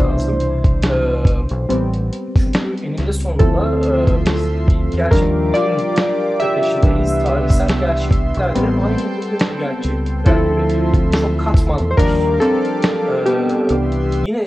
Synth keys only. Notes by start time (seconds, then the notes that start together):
Already playing: B2 E3 E4 C5
0.00 D4
1.69 G3 B3 C4
3.39 F3 C4 E4 A4
5.11 F3 G3 D4 A#4
5.54 F4 D5
6.40 G4 E5
6.83 E3 B3 D4
8.55 G3 B3 C4
10.26 F3 C4 E4 A4
11.91 C5
11.97 F3 G3 D4 A#4
12.34 A#4
12.40 C4 A4
13.26 B3 G4
13.69 E3 B3 D4